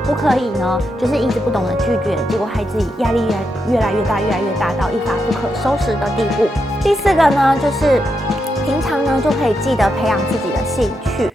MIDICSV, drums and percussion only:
0, 0, Header, 1, 2, 480
1, 0, Start_track
1, 0, Tempo, 500542
1, 1726, Time_signature, 4, 2, 24, 8
1, 10834, End_track
2, 0, Start_track
2, 0, Title_t, "Drums"
2, 41, Note_on_c, 9, 36, 79
2, 42, Note_on_c, 9, 42, 71
2, 136, Note_off_c, 9, 36, 0
2, 138, Note_off_c, 9, 42, 0
2, 168, Note_on_c, 9, 42, 58
2, 264, Note_off_c, 9, 42, 0
2, 284, Note_on_c, 9, 38, 108
2, 380, Note_off_c, 9, 38, 0
2, 403, Note_on_c, 9, 42, 35
2, 499, Note_off_c, 9, 42, 0
2, 525, Note_on_c, 9, 42, 76
2, 621, Note_off_c, 9, 42, 0
2, 649, Note_on_c, 9, 42, 43
2, 745, Note_off_c, 9, 42, 0
2, 763, Note_on_c, 9, 36, 101
2, 771, Note_on_c, 9, 42, 87
2, 859, Note_off_c, 9, 36, 0
2, 867, Note_off_c, 9, 42, 0
2, 1005, Note_on_c, 9, 42, 68
2, 1101, Note_off_c, 9, 42, 0
2, 1128, Note_on_c, 9, 42, 49
2, 1224, Note_off_c, 9, 42, 0
2, 1241, Note_on_c, 9, 38, 113
2, 1337, Note_off_c, 9, 38, 0
2, 1362, Note_on_c, 9, 42, 29
2, 1458, Note_off_c, 9, 42, 0
2, 1484, Note_on_c, 9, 46, 61
2, 1580, Note_off_c, 9, 46, 0
2, 1601, Note_on_c, 9, 42, 53
2, 1697, Note_off_c, 9, 42, 0
2, 1718, Note_on_c, 9, 42, 79
2, 1721, Note_on_c, 9, 36, 92
2, 1814, Note_off_c, 9, 42, 0
2, 1817, Note_off_c, 9, 36, 0
2, 1843, Note_on_c, 9, 42, 36
2, 1938, Note_off_c, 9, 42, 0
2, 1957, Note_on_c, 9, 42, 63
2, 2053, Note_off_c, 9, 42, 0
2, 2082, Note_on_c, 9, 42, 58
2, 2178, Note_off_c, 9, 42, 0
2, 2204, Note_on_c, 9, 38, 106
2, 2300, Note_off_c, 9, 38, 0
2, 2440, Note_on_c, 9, 42, 70
2, 2445, Note_on_c, 9, 36, 94
2, 2536, Note_off_c, 9, 42, 0
2, 2541, Note_off_c, 9, 36, 0
2, 2569, Note_on_c, 9, 42, 47
2, 2665, Note_off_c, 9, 42, 0
2, 2681, Note_on_c, 9, 38, 33
2, 2683, Note_on_c, 9, 36, 99
2, 2684, Note_on_c, 9, 42, 93
2, 2777, Note_off_c, 9, 38, 0
2, 2779, Note_off_c, 9, 36, 0
2, 2780, Note_off_c, 9, 42, 0
2, 2803, Note_on_c, 9, 42, 30
2, 2899, Note_off_c, 9, 42, 0
2, 2921, Note_on_c, 9, 42, 64
2, 2923, Note_on_c, 9, 36, 94
2, 3017, Note_off_c, 9, 42, 0
2, 3018, Note_off_c, 9, 36, 0
2, 3042, Note_on_c, 9, 42, 46
2, 3138, Note_off_c, 9, 42, 0
2, 3159, Note_on_c, 9, 38, 106
2, 3255, Note_off_c, 9, 38, 0
2, 3281, Note_on_c, 9, 42, 29
2, 3377, Note_off_c, 9, 42, 0
2, 3403, Note_on_c, 9, 46, 56
2, 3499, Note_off_c, 9, 46, 0
2, 3529, Note_on_c, 9, 42, 52
2, 3625, Note_off_c, 9, 42, 0
2, 3647, Note_on_c, 9, 36, 98
2, 3652, Note_on_c, 9, 42, 91
2, 3743, Note_off_c, 9, 36, 0
2, 3747, Note_off_c, 9, 42, 0
2, 3771, Note_on_c, 9, 42, 34
2, 3867, Note_off_c, 9, 42, 0
2, 3883, Note_on_c, 9, 42, 60
2, 3884, Note_on_c, 9, 36, 81
2, 3979, Note_off_c, 9, 42, 0
2, 3980, Note_off_c, 9, 36, 0
2, 4007, Note_on_c, 9, 42, 60
2, 4103, Note_off_c, 9, 42, 0
2, 4127, Note_on_c, 9, 38, 105
2, 4223, Note_off_c, 9, 38, 0
2, 4250, Note_on_c, 9, 42, 39
2, 4346, Note_off_c, 9, 42, 0
2, 4370, Note_on_c, 9, 42, 74
2, 4466, Note_off_c, 9, 42, 0
2, 4498, Note_on_c, 9, 42, 49
2, 4594, Note_off_c, 9, 42, 0
2, 4609, Note_on_c, 9, 36, 99
2, 4613, Note_on_c, 9, 42, 89
2, 4705, Note_off_c, 9, 36, 0
2, 4709, Note_off_c, 9, 42, 0
2, 4732, Note_on_c, 9, 42, 30
2, 4828, Note_off_c, 9, 42, 0
2, 4852, Note_on_c, 9, 42, 63
2, 4948, Note_off_c, 9, 42, 0
2, 4969, Note_on_c, 9, 42, 50
2, 5065, Note_off_c, 9, 42, 0
2, 5089, Note_on_c, 9, 38, 112
2, 5185, Note_off_c, 9, 38, 0
2, 5328, Note_on_c, 9, 46, 59
2, 5424, Note_off_c, 9, 46, 0
2, 5446, Note_on_c, 9, 42, 52
2, 5541, Note_off_c, 9, 42, 0
2, 5569, Note_on_c, 9, 36, 97
2, 5569, Note_on_c, 9, 42, 84
2, 5664, Note_off_c, 9, 36, 0
2, 5665, Note_off_c, 9, 42, 0
2, 5808, Note_on_c, 9, 42, 69
2, 5904, Note_off_c, 9, 42, 0
2, 5928, Note_on_c, 9, 42, 60
2, 6024, Note_off_c, 9, 42, 0
2, 6045, Note_on_c, 9, 38, 101
2, 6141, Note_off_c, 9, 38, 0
2, 6282, Note_on_c, 9, 42, 70
2, 6290, Note_on_c, 9, 36, 90
2, 6378, Note_off_c, 9, 42, 0
2, 6386, Note_off_c, 9, 36, 0
2, 6414, Note_on_c, 9, 42, 52
2, 6510, Note_off_c, 9, 42, 0
2, 6531, Note_on_c, 9, 36, 101
2, 6534, Note_on_c, 9, 42, 92
2, 6627, Note_off_c, 9, 36, 0
2, 6630, Note_off_c, 9, 42, 0
2, 6652, Note_on_c, 9, 42, 35
2, 6748, Note_off_c, 9, 42, 0
2, 6770, Note_on_c, 9, 36, 91
2, 6770, Note_on_c, 9, 42, 66
2, 6866, Note_off_c, 9, 36, 0
2, 6866, Note_off_c, 9, 42, 0
2, 6890, Note_on_c, 9, 42, 51
2, 6986, Note_off_c, 9, 42, 0
2, 7002, Note_on_c, 9, 38, 108
2, 7098, Note_off_c, 9, 38, 0
2, 7241, Note_on_c, 9, 46, 65
2, 7337, Note_off_c, 9, 46, 0
2, 7364, Note_on_c, 9, 42, 53
2, 7460, Note_off_c, 9, 42, 0
2, 7488, Note_on_c, 9, 36, 95
2, 7488, Note_on_c, 9, 42, 83
2, 7584, Note_off_c, 9, 36, 0
2, 7584, Note_off_c, 9, 42, 0
2, 7608, Note_on_c, 9, 42, 37
2, 7704, Note_off_c, 9, 42, 0
2, 7721, Note_on_c, 9, 42, 65
2, 7726, Note_on_c, 9, 36, 75
2, 7817, Note_off_c, 9, 42, 0
2, 7822, Note_off_c, 9, 36, 0
2, 7843, Note_on_c, 9, 42, 62
2, 7939, Note_off_c, 9, 42, 0
2, 7958, Note_on_c, 9, 38, 116
2, 8054, Note_off_c, 9, 38, 0
2, 8203, Note_on_c, 9, 42, 77
2, 8299, Note_off_c, 9, 42, 0
2, 8331, Note_on_c, 9, 42, 52
2, 8427, Note_off_c, 9, 42, 0
2, 8447, Note_on_c, 9, 36, 92
2, 8447, Note_on_c, 9, 42, 106
2, 8543, Note_off_c, 9, 36, 0
2, 8543, Note_off_c, 9, 42, 0
2, 8680, Note_on_c, 9, 42, 64
2, 8776, Note_off_c, 9, 42, 0
2, 8801, Note_on_c, 9, 42, 49
2, 8897, Note_off_c, 9, 42, 0
2, 8918, Note_on_c, 9, 38, 108
2, 9014, Note_off_c, 9, 38, 0
2, 9040, Note_on_c, 9, 42, 32
2, 9135, Note_off_c, 9, 42, 0
2, 9160, Note_on_c, 9, 46, 65
2, 9256, Note_off_c, 9, 46, 0
2, 9285, Note_on_c, 9, 42, 52
2, 9381, Note_off_c, 9, 42, 0
2, 9400, Note_on_c, 9, 42, 86
2, 9405, Note_on_c, 9, 36, 102
2, 9496, Note_off_c, 9, 42, 0
2, 9501, Note_off_c, 9, 36, 0
2, 9525, Note_on_c, 9, 42, 38
2, 9621, Note_off_c, 9, 42, 0
2, 9640, Note_on_c, 9, 42, 70
2, 9735, Note_off_c, 9, 42, 0
2, 9766, Note_on_c, 9, 42, 60
2, 9862, Note_off_c, 9, 42, 0
2, 9886, Note_on_c, 9, 38, 109
2, 9981, Note_off_c, 9, 38, 0
2, 10000, Note_on_c, 9, 42, 38
2, 10096, Note_off_c, 9, 42, 0
2, 10122, Note_on_c, 9, 42, 77
2, 10127, Note_on_c, 9, 36, 93
2, 10218, Note_off_c, 9, 42, 0
2, 10223, Note_off_c, 9, 36, 0
2, 10250, Note_on_c, 9, 42, 51
2, 10346, Note_off_c, 9, 42, 0
2, 10366, Note_on_c, 9, 36, 94
2, 10369, Note_on_c, 9, 42, 104
2, 10462, Note_off_c, 9, 36, 0
2, 10465, Note_off_c, 9, 42, 0
2, 10488, Note_on_c, 9, 42, 36
2, 10584, Note_off_c, 9, 42, 0
2, 10604, Note_on_c, 9, 42, 62
2, 10605, Note_on_c, 9, 36, 91
2, 10700, Note_off_c, 9, 42, 0
2, 10701, Note_off_c, 9, 36, 0
2, 10724, Note_on_c, 9, 42, 58
2, 10820, Note_off_c, 9, 42, 0
2, 10834, End_track
0, 0, End_of_file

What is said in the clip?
不可以呢，就是一直不懂得拒绝，结果害自己压力越越来越大，越来越大，到一发不可收拾的地步。第四个呢，就是。平常呢，就可以记得培养自己的兴趣。